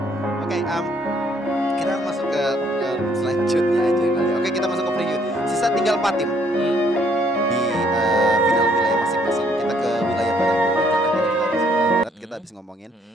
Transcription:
Already playing: G#1 G#2 G#3 C4 C#4 G#4 C5
0.23 G#3 G#4 C5
0.44 F4
0.64 C#2 C#4 D#4
1.04 G#3 C#5
1.43 C#4 F4 C#5 F5
1.83 G#3 C#5 D#5
2.21 F4 G#4 C#5
2.61 G#3 C#5
2.80 F#4
2.98 G#2 C4 F4 C5
3.38 G#3 C5
3.78 F#4 C5
4.18 G#3 F4 C5 C#5
4.56 F#4 C5 D#5
4.95 G#3 C5
5.34 C#2 C#4 G#4 F5
5.72 G#3 F#4 C#5
5.93 D#4
6.12 F4 C#5
6.54 G#3 C#5 D#5
6.96 F4 C#5 F5
7.35 G#3 C#5 D#5
7.72 F2 A#4 C#5
8.12 G#3 C5 C#5
8.50 F4 C#5
8.89 G#3 C#5
9.25 F4 G#4 C#5 D#5
9.63 G#3 C#5 F5
10.01 F#2 C#4 A#4
10.39 F#3 C#5
10.76 D#4 C#5 D#5
11.13 F#3 C5 C#5
11.52 A#3 D#4 A#4 C#5 D#5
11.90 F#3 C#5

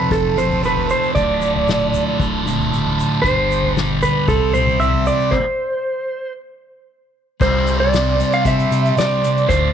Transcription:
Already playing: F2 C3 F3 A3 C4 A4 B4
0.11 F1 A4, kick, floor tom, shaker
0.37 F2 C3 F3 C5, mid tom, shaker
0.50 floor tom, shaker
0.63 F2 C3 F3 B4, shaker
0.76 floor tom
0.90 C5, shaker
1.03 shaker
1.14 D1 D2 A2 D3 D4 E4 A4 D5, kick, floor tom, shaker
1.42 shaker
1.55 floor tom
1.68 snare, mid tom, shaker
1.94 floor tom, shaker
2.19 D1, kick, floor tom, shaker
2.45 D2 A2 D3, mid tom, shaker
2.59 floor tom, shaker
2.70 D2 A2 D3, shaker
2.85 floor tom
3.00 shaker
3.12 shaker
3.22 G1 G2 D3 G3 D4 C5 B5, kick, floor tom, shaker
3.26 G3
3.51 shaker
3.63 floor tom
3.76 snare, mid tom, shaker
4.02 B4, floor tom, shaker
4.26 C2 C3 G3 C4 E4 A4 C5, kick, floor tom, shaker
4.53 C5, mid tom, shaker
4.67 floor tom, shaker
4.80 E5, shaker
4.93 floor tom
5.06 D5, shaker
5.20 shaker
5.31 C5, kick, crash
7.40 C2 C3 G3 C4 D4 C5, kick, crash, shaker
7.67 closed hi-hat, shaker
7.80 D5
7.92 C3 G3 C4, snare, closed hi-hat, shaker
8.17 G3 C4, closed hi-hat, shaker
8.32 F5, closed hi-hat
8.45 C3 E5, kick, closed hi-hat, shaker
8.60 closed hi-hat
8.71 C3, closed hi-hat, shaker
8.85 closed hi-hat
8.96 C3 G3 C4 D5, snare, closed hi-hat, shaker
9.22 G3 C4, closed hi-hat, shaker
9.37 closed hi-hat
9.48 D2 A2 D3 A3 F4 C5 D5, kick, closed hi-hat, shaker

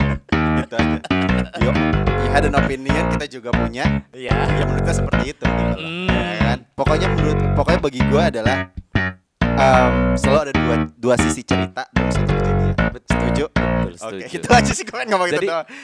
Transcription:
0.00 C#2
0.15 muted slap bass stroke
0.32 D#2
0.79 D#2
1.10 F#2
1.29 B1
1.61 C#2
1.75 D#2
1.93 G1
2.06 F#1
2.57 A1
2.71 muted slap bass stroke
2.89 A#1
3.53 A#1
3.85 C#2
4.31 F#1
4.48 G1
4.62 F#1
5.13 A1
5.26 muted slap bass stroke
5.45 A#1
6.08 A#1
6.40 C#2
6.86 F#1
7.04 G1
7.18 F#1
7.68 A#1
7.82 muted slap bass stroke
8.00 C#2
8.46 F#2
8.77 muted slap bass stroke
8.95 F#2
9.41 A#1
9.60 C2
9.73 B1
10.24 C#2
10.37 muted slap bass stroke
10.54 D#2
11.19 D#2
11.51 F#2
11.96 B1
12.14 G1
12.29 F#1
12.78 A1
12.92 muted slap bass stroke
13.10 A#1
13.56 A#1
14.52 C#2
14.70 G1

